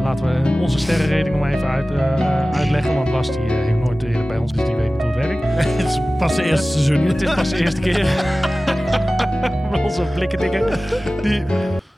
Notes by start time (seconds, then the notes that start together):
Already playing: A1 A2 G3 C#4 E5
0.23 E2 E3
0.45 G3 C#4 D#4
0.66 B1
0.88 A1 F#3 B3 D#4
1.09 G#1 G#2 C#5
1.31 G#1
1.53 F#3 B3 D#4 D#5
1.96 D#2 D#3 E5
2.18 F#3 B3 D#4 F#5
2.61 A1
2.83 D2 D3 C4 E4 F#4 E5
3.04 D2 C4 E4 F#4
3.29 C5
3.49 C4 E4 F#4
3.69 A1 A2
4.14 C4 E4 F#4
4.35 D2
4.56 C#2 C#3 B3 E4 F#4 C#5
4.78 C#2
5.00 D#5
5.23 G#3 D4 F#4
5.42 A#1 A#2 E5
5.65 G#3 D4 F#4
5.86 F#5
6.07 C#2
6.29 D#2 D#3 A3 C#4 F#4 D#5
6.51 D#2 C#5
6.95 F#3 C4 D#4
7.16 G#1 G#2
7.37 F#3 C4 D#4
7.81 G#1
8.02 C#2 C#3 F#3 B3 E4 C#5
8.24 C#2
8.45 D#5
8.67 F#3 B3 E4
8.87 G#1 G#2 E5
9.08 F#5
9.32 F#3 B3 E4
9.53 C#2 D#5
9.74 C#2 C#3 B3 F4 A4 F5
9.97 C#2
10.18 C#5
10.40 B3 F4 A4 F5
10.62 G#1 G#2
11.06 B3 F4 A4
11.27 C#2
11.48 F#2 F#3 A3 E4 G#4 C#5
11.70 F#2 C#5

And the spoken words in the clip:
laten we onze sterrenrating nog maar even uit, uitleggen. Want Las die, heeft nooit eerder bij ons, dus die weet niet hoe het werkt. Het is pas de eerste seizoen. Het is pas de eerste keer. Onze blikken tikken. Die...